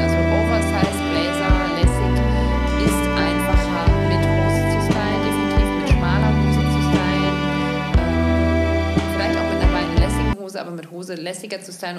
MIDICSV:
0, 0, Header, 1, 7, 480
1, 0, Start_track
1, 0, Tempo, 677966
1, 1299, Time_signature, 6, 3, 24, 8
1, 7314, End_track
2, 0, Start_track
2, 0, Title_t, "String section"
2, 0, Program_c, 0, 48
2, 0, Note_on_c, 0, 67, 79
2, 0, Note_on_c, 0, 76, 75
2, 0, Note_on_c, 0, 86, 85
2, 1281, Note_off_c, 0, 86, 0
2, 1285, Note_off_c, 0, 67, 0
2, 1286, Note_off_c, 0, 76, 0
2, 1289, Note_on_c, 0, 83, 89
2, 1290, Note_on_c, 0, 69, 74
2, 1295, Note_on_c, 0, 74, 74
2, 2724, Note_off_c, 0, 74, 0
2, 2736, Note_on_c, 0, 79, 70
2, 4148, Note_off_c, 0, 83, 0
2, 4149, Note_off_c, 0, 69, 0
2, 4165, Note_off_c, 0, 79, 0
2, 4176, Note_on_c, 0, 78, 68
2, 4179, Note_on_c, 0, 86, 84
2, 4183, Note_on_c, 0, 71, 79
2, 5604, Note_off_c, 0, 78, 0
2, 5605, Note_off_c, 0, 86, 0
2, 5607, Note_off_c, 0, 71, 0
2, 5628, Note_on_c, 0, 86, 82
2, 5630, Note_on_c, 0, 67, 83
2, 5632, Note_on_c, 0, 76, 78
2, 7049, Note_off_c, 0, 86, 0
2, 7050, Note_off_c, 0, 67, 0
2, 7051, Note_off_c, 0, 76, 0
2, 7062, Note_on_c, 0, 83, 87
2, 7066, Note_on_c, 0, 74, 76
2, 7067, Note_on_c, 0, 69, 81
2, 7314, Note_off_c, 0, 69, 0
2, 7314, Note_off_c, 0, 74, 0
2, 7314, Note_off_c, 0, 83, 0
2, 7314, End_track
3, 0, Start_track
3, 0, Title_t, "Cello"
3, 0, Program_c, 1, 42
3, 0, Note_on_c, 1, 64, 114
3, 587, Note_on_c, 1, 62, 110
3, 598, Note_off_c, 1, 64, 0
3, 1304, Note_on_c, 1, 59, 90
3, 1315, Note_off_c, 1, 62, 0
3, 1777, Note_off_c, 1, 59, 0
3, 1782, Note_on_c, 1, 62, 111
3, 2740, Note_on_c, 1, 64, 106
3, 2751, Note_off_c, 1, 62, 0
3, 3468, Note_on_c, 1, 62, 98
3, 3479, Note_off_c, 1, 64, 0
3, 4184, Note_on_c, 1, 59, 93
3, 4195, Note_off_c, 1, 62, 0
3, 4672, Note_on_c, 1, 62, 113
3, 4683, Note_off_c, 1, 59, 0
3, 5618, Note_off_c, 1, 62, 0
3, 5623, Note_on_c, 1, 64, 101
3, 6313, Note_off_c, 1, 64, 0
3, 6343, Note_on_c, 1, 64, 102
3, 6793, Note_off_c, 1, 64, 0
3, 6816, Note_on_c, 1, 62, 90
3, 7041, Note_off_c, 1, 62, 0
3, 7061, Note_on_c, 1, 62, 84
3, 7314, Note_off_c, 1, 62, 0
3, 7314, End_track
4, 0, Start_track
4, 0, Title_t, "Clean electric guitar"
4, 0, Program_c, 2, 27
4, 0, Note_on_c, 2, 59, 74
4, 0, Note_on_c, 2, 62, 60
4, 88, Note_off_c, 2, 62, 0
4, 91, Note_on_c, 2, 62, 64
4, 327, Note_off_c, 2, 59, 0
4, 330, Note_on_c, 2, 59, 58
4, 565, Note_on_c, 2, 67, 57
4, 810, Note_off_c, 2, 62, 0
4, 813, Note_on_c, 2, 62, 60
4, 1054, Note_off_c, 2, 59, 0
4, 1056, Note_on_c, 2, 59, 61
4, 1294, Note_on_c, 2, 54, 81
4, 1341, Note_off_c, 2, 67, 0
4, 1530, Note_off_c, 2, 62, 0
4, 1533, Note_on_c, 2, 62, 60
4, 1774, Note_off_c, 2, 59, 0
4, 1777, Note_on_c, 2, 59, 58
4, 2016, Note_on_c, 2, 69, 65
4, 2253, Note_off_c, 2, 62, 0
4, 2255, Note_on_c, 2, 62, 58
4, 2495, Note_off_c, 2, 59, 0
4, 2498, Note_on_c, 2, 59, 59
4, 2736, Note_off_c, 2, 54, 0
4, 2738, Note_on_c, 2, 55, 78
4, 2975, Note_off_c, 2, 62, 0
4, 2978, Note_on_c, 2, 62, 63
4, 3216, Note_off_c, 2, 59, 0
4, 3219, Note_on_c, 2, 59, 61
4, 3240, Note_off_c, 2, 69, 0
4, 3465, Note_on_c, 2, 67, 60
4, 3584, Note_off_c, 2, 67, 0
4, 3584, Note_on_c, 2, 69, 63
4, 3702, Note_off_c, 2, 62, 0
4, 3705, Note_on_c, 2, 62, 62
4, 3943, Note_off_c, 2, 59, 0
4, 3946, Note_on_c, 2, 59, 63
4, 4180, Note_off_c, 2, 55, 0
4, 4184, Note_on_c, 2, 54, 78
4, 4231, Note_off_c, 2, 69, 0
4, 4419, Note_off_c, 2, 62, 0
4, 4422, Note_on_c, 2, 62, 60
4, 4659, Note_off_c, 2, 59, 0
4, 4661, Note_on_c, 2, 59, 62
4, 4900, Note_on_c, 2, 69, 59
4, 5142, Note_off_c, 2, 62, 0
4, 5145, Note_on_c, 2, 62, 62
4, 5374, Note_off_c, 2, 59, 0
4, 5377, Note_on_c, 2, 59, 65
4, 5619, Note_off_c, 2, 59, 0
4, 5622, Note_on_c, 2, 59, 82
4, 5623, Note_off_c, 2, 54, 0
4, 5668, Note_off_c, 2, 69, 0
4, 5856, Note_off_c, 2, 62, 0
4, 5859, Note_on_c, 2, 62, 65
4, 6095, Note_off_c, 2, 59, 0
4, 6098, Note_on_c, 2, 59, 60
4, 6340, Note_on_c, 2, 67, 64
4, 6574, Note_off_c, 2, 62, 0
4, 6577, Note_on_c, 2, 62, 61
4, 6810, Note_off_c, 2, 59, 0
4, 6813, Note_on_c, 2, 59, 66
4, 7049, Note_off_c, 2, 59, 0
4, 7052, Note_on_c, 2, 57, 72
4, 7107, Note_off_c, 2, 67, 0
4, 7292, Note_off_c, 2, 62, 0
4, 7314, Note_off_c, 2, 57, 0
4, 7314, End_track
5, 0, Start_track
5, 0, Title_t, "Nylon-string guitar"
5, 0, Program_c, 3, 24
5, 0, Note_on_c, 3, 40, 83
5, 0, Note_on_c, 3, 59, 58
5, 99, Note_on_c, 3, 55, 61
5, 343, Note_off_c, 3, 59, 0
5, 346, Note_on_c, 3, 62, 61
5, 578, Note_on_c, 3, 52, 73
5, 817, Note_on_c, 3, 64, 65
5, 1042, Note_off_c, 3, 62, 0
5, 1045, Note_on_c, 3, 62, 56
5, 1288, Note_on_c, 3, 47, 84
5, 1298, Note_off_c, 3, 40, 0
5, 1347, Note_off_c, 3, 52, 0
5, 1347, Note_off_c, 3, 64, 0
5, 1348, Note_off_c, 3, 55, 0
5, 1526, Note_on_c, 3, 57, 61
5, 1776, Note_off_c, 3, 62, 0
5, 1779, Note_on_c, 3, 60, 62
5, 1892, Note_off_c, 3, 60, 0
5, 1892, Note_on_c, 3, 62, 44
5, 2019, Note_on_c, 3, 54, 67
5, 2257, Note_on_c, 3, 66, 60
5, 2485, Note_off_c, 3, 62, 0
5, 2493, Note_on_c, 3, 62, 53
5, 2735, Note_off_c, 3, 47, 0
5, 2740, Note_off_c, 3, 54, 0
5, 2744, Note_on_c, 3, 55, 81
5, 2787, Note_off_c, 3, 66, 0
5, 2972, Note_off_c, 3, 57, 0
5, 2975, Note_on_c, 3, 59, 60
5, 3216, Note_off_c, 3, 62, 0
5, 3219, Note_on_c, 3, 62, 61
5, 3457, Note_off_c, 3, 59, 0
5, 3460, Note_on_c, 3, 59, 69
5, 3700, Note_on_c, 3, 69, 65
5, 3936, Note_off_c, 3, 62, 0
5, 3939, Note_on_c, 3, 62, 55
5, 4169, Note_on_c, 3, 50, 83
5, 4183, Note_off_c, 3, 55, 0
5, 4229, Note_off_c, 3, 69, 0
5, 4412, Note_off_c, 3, 59, 0
5, 4415, Note_on_c, 3, 57, 59
5, 4653, Note_off_c, 3, 62, 0
5, 4656, Note_on_c, 3, 59, 59
5, 4898, Note_on_c, 3, 54, 69
5, 5136, Note_on_c, 3, 66, 66
5, 5378, Note_off_c, 3, 59, 0
5, 5381, Note_on_c, 3, 59, 60
5, 5632, Note_on_c, 3, 40, 82
5, 5653, Note_off_c, 3, 50, 0
5, 5666, Note_off_c, 3, 57, 0
5, 5667, Note_off_c, 3, 54, 0
5, 5667, Note_off_c, 3, 66, 0
5, 5862, Note_on_c, 3, 55, 64
5, 6108, Note_off_c, 3, 59, 0
5, 6111, Note_on_c, 3, 62, 63
5, 6338, Note_on_c, 3, 52, 75
5, 6582, Note_on_c, 3, 64, 69
5, 6806, Note_off_c, 3, 62, 0
5, 6809, Note_on_c, 3, 62, 58
5, 7062, Note_on_c, 3, 47, 90
5, 7065, Note_off_c, 3, 40, 0
5, 7106, Note_off_c, 3, 52, 0
5, 7108, Note_off_c, 3, 55, 0
5, 7108, Note_off_c, 3, 64, 0
5, 7314, Note_off_c, 3, 47, 0
5, 7314, Note_off_c, 3, 62, 0
5, 7314, End_track
6, 0, Start_track
6, 0, Title_t, "Fingered electric bass"
6, 0, Program_c, 4, 33
6, 0, Note_on_c, 4, 40, 106
6, 1269, Note_off_c, 4, 40, 0
6, 1297, Note_on_c, 4, 35, 108
6, 2712, Note_off_c, 4, 35, 0
6, 2741, Note_on_c, 4, 31, 104
6, 4153, Note_off_c, 4, 31, 0
6, 4183, Note_on_c, 4, 38, 103
6, 5593, Note_off_c, 4, 38, 0
6, 5623, Note_on_c, 4, 40, 106
6, 7032, Note_off_c, 4, 40, 0
6, 7063, Note_on_c, 4, 35, 105
6, 7314, Note_off_c, 4, 35, 0
6, 7314, End_track
7, 0, Start_track
7, 0, Title_t, "Drums"
7, 94, Note_on_c, 9, 51, 45
7, 165, Note_off_c, 9, 51, 0
7, 335, Note_on_c, 9, 51, 36
7, 406, Note_off_c, 9, 51, 0
7, 576, Note_on_c, 9, 51, 66
7, 583, Note_on_c, 9, 38, 106
7, 647, Note_off_c, 9, 51, 0
7, 654, Note_off_c, 9, 38, 0
7, 809, Note_on_c, 9, 51, 49
7, 879, Note_off_c, 9, 51, 0
7, 1057, Note_on_c, 9, 36, 82
7, 1057, Note_on_c, 9, 51, 41
7, 1128, Note_off_c, 9, 36, 0
7, 1128, Note_off_c, 9, 51, 0
7, 1292, Note_on_c, 9, 51, 79
7, 1296, Note_on_c, 9, 36, 124
7, 1363, Note_off_c, 9, 51, 0
7, 1367, Note_off_c, 9, 36, 0
7, 1535, Note_on_c, 9, 51, 44
7, 1605, Note_off_c, 9, 51, 0
7, 1779, Note_on_c, 9, 51, 34
7, 1850, Note_off_c, 9, 51, 0
7, 2018, Note_on_c, 9, 51, 70
7, 2025, Note_on_c, 9, 38, 105
7, 2089, Note_off_c, 9, 51, 0
7, 2096, Note_off_c, 9, 38, 0
7, 2256, Note_on_c, 9, 51, 46
7, 2326, Note_off_c, 9, 51, 0
7, 2500, Note_on_c, 9, 36, 83
7, 2500, Note_on_c, 9, 51, 45
7, 2571, Note_off_c, 9, 36, 0
7, 2571, Note_off_c, 9, 51, 0
7, 2737, Note_on_c, 9, 51, 78
7, 2739, Note_on_c, 9, 36, 120
7, 2808, Note_off_c, 9, 51, 0
7, 2810, Note_off_c, 9, 36, 0
7, 2981, Note_on_c, 9, 51, 42
7, 3051, Note_off_c, 9, 51, 0
7, 3222, Note_on_c, 9, 51, 37
7, 3293, Note_off_c, 9, 51, 0
7, 3459, Note_on_c, 9, 51, 70
7, 3466, Note_on_c, 9, 38, 104
7, 3530, Note_off_c, 9, 51, 0
7, 3537, Note_off_c, 9, 38, 0
7, 3693, Note_on_c, 9, 51, 47
7, 3764, Note_off_c, 9, 51, 0
7, 3940, Note_on_c, 9, 51, 41
7, 3941, Note_on_c, 9, 36, 81
7, 4011, Note_off_c, 9, 36, 0
7, 4011, Note_off_c, 9, 51, 0
7, 4180, Note_on_c, 9, 51, 75
7, 4181, Note_on_c, 9, 36, 123
7, 4251, Note_off_c, 9, 36, 0
7, 4251, Note_off_c, 9, 51, 0
7, 4421, Note_on_c, 9, 51, 46
7, 4492, Note_off_c, 9, 51, 0
7, 4662, Note_on_c, 9, 51, 36
7, 4733, Note_off_c, 9, 51, 0
7, 4902, Note_on_c, 9, 51, 74
7, 4909, Note_on_c, 9, 38, 107
7, 4973, Note_off_c, 9, 51, 0
7, 4980, Note_off_c, 9, 38, 0
7, 5134, Note_on_c, 9, 51, 49
7, 5205, Note_off_c, 9, 51, 0
7, 5380, Note_on_c, 9, 51, 46
7, 5451, Note_off_c, 9, 51, 0
7, 5618, Note_on_c, 9, 51, 77
7, 5622, Note_on_c, 9, 36, 127
7, 5689, Note_off_c, 9, 51, 0
7, 5693, Note_off_c, 9, 36, 0
7, 5862, Note_on_c, 9, 51, 43
7, 5933, Note_off_c, 9, 51, 0
7, 6100, Note_on_c, 9, 51, 37
7, 6171, Note_off_c, 9, 51, 0
7, 6341, Note_on_c, 9, 51, 74
7, 6348, Note_on_c, 9, 38, 106
7, 6412, Note_off_c, 9, 51, 0
7, 6419, Note_off_c, 9, 38, 0
7, 6578, Note_on_c, 9, 51, 50
7, 6649, Note_off_c, 9, 51, 0
7, 6821, Note_on_c, 9, 36, 82
7, 6821, Note_on_c, 9, 51, 43
7, 6892, Note_off_c, 9, 36, 0
7, 6892, Note_off_c, 9, 51, 0
7, 7061, Note_on_c, 9, 36, 125
7, 7062, Note_on_c, 9, 51, 77
7, 7132, Note_off_c, 9, 36, 0
7, 7132, Note_off_c, 9, 51, 0
7, 7314, End_track
0, 0, End_of_file